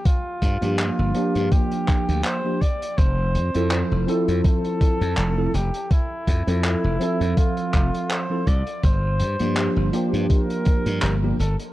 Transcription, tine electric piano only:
X:1
M:4/4
L:1/16
Q:"Swing 16ths" 1/4=82
K:F
V:1 name="Tine electric piano"
z3 [F,B,DG]3 [F,B,DG]6- [F,B,DG] [F,B,DG] z2 | z3 [F,CEA]3 [F,CEA]6- [F,CEA] [F,CEA] z2 | z3 [F,CEA]3 [F,CAe]6- [F,CAe] [F,CEA] z2 | z3 [F,B,DG]3 [F,B,DG]6- [F,B,DG] [F,B,DG] z2 |]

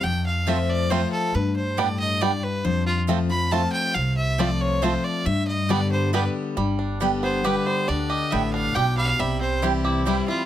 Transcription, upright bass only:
X:1
M:3/4
L:1/8
Q:1/4=138
K:Gmix
V:1 name="Upright bass" clef=bass
F,,6 | G,,6 | F,,6 | C,,6 |
G,,6 | G,,,6 | D,,2 A,,,2 B,,,2 | C,,6 |]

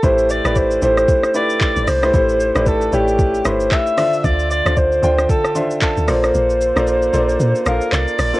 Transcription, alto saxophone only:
X:1
M:4/4
L:1/8
Q:"Swing 16ths" 1/4=114
K:Aphr
V:1 name="Alto saxophone"
c d c c2 d2 c- | c2 A G2 c e2 | d d c2 A z A c- | c4- c B d2 |]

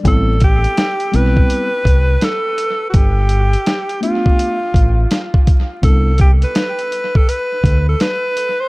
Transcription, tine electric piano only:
X:1
M:4/4
L:1/8
Q:"Swing 16ths" 1/4=83
K:Am
V:1 name="Tine electric piano"
[G,B,CE] z2 [G,B,CE] z4 | z3 [A,B,DF] z4 | [G,B,DE] z6 z |]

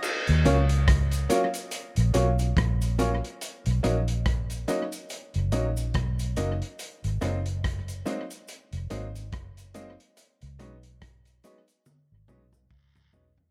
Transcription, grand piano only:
X:1
M:4/4
L:1/16
Q:"Swing 16ths" 1/4=71
K:Ebm
V:1 name="Grand piano"
z2 [G,B,DF] z3 [G,B,DF] z3 [G,B,DF] [DF] z2 [G,B,DF] z | z2 [^F,^A,D^D] z3 [F,A,_D^D] z3 [F,A,_D^D] [_D^D] z2 [F,A,_D^D] z | z2 [G,B,=CE] z3 [G,B,CE] z3 [G,B,CE] [CE] z2 [G,B,CE] z | z2 [G,A,CE] z3 [G,A,CE] z3 [G,A,CE] [CE] z2 [G,A,CE] z |]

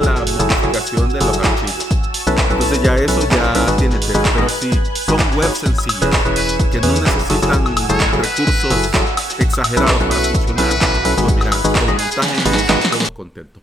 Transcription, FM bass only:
X:1
M:4/4
L:1/16
Q:"Swing 16ths" 1/4=128
K:F#dor
V:1 name="FM bass" clef=bass
F,,,3 F,,,2 F,,, z4 F,,,2 F,,, z3 | z3 B,,,2 B,,,4- B,,, B,,,2 B,,,2 B,,, G,,,- | G,,,3 G,,,2 G,,, z4 z G,,,3 G,,, z | z3 E,,,2 E,,,4- E,,, E,,2 E,,,2 F,,, F,,,- |
F,,,3 F,,,2 F,,, z4 F,,,2 F,,, z3 | z3 B,,,2 B,,,4- B,,, B,,,2 B,,,2 B,,, G,,,- | G,,,3 G,,,2 G,,, z4 G,,,2 G,,, z3 |]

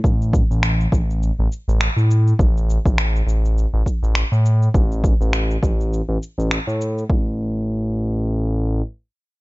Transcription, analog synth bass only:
X:1
M:4/4
L:1/16
Q:"Swing 16ths" 1/4=102
K:C
V:1 name="Analog synth bass" clef=bass
A,,,3 A,,,3 A,,,3 A,,, z A,,, z A,,3 | A,,,3 A,,,3 A,,,3 A,,, z A,,, z A,,3 | A,,,3 A,,,3 A,,,3 A,,, z A,,, z A,,3 | A,,,12 z4 |]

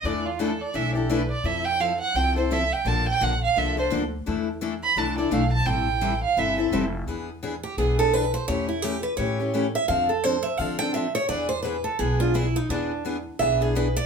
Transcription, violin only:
X:1
M:4/4
L:1/8
Q:"Swing" 1/4=171
K:Ephr
V:1 name="Violin"
d F A d e G B d | e g f ^f g c e g | a g ^f =f e c z2 | z3 b a d f a |
g3 f e2 z2 | z8 | z8 | z8 |
z8 | z8 |]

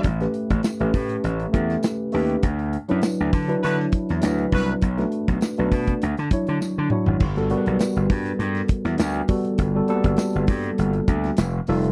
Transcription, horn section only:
X:1
M:4/4
L:1/16
Q:"Swing 16ths" 1/4=101
K:Glyd
V:1 name="Horn section"
z16 | z8 [B,EFB] z4 z [B,EFB]2 | z16 | z16 |
z16 |]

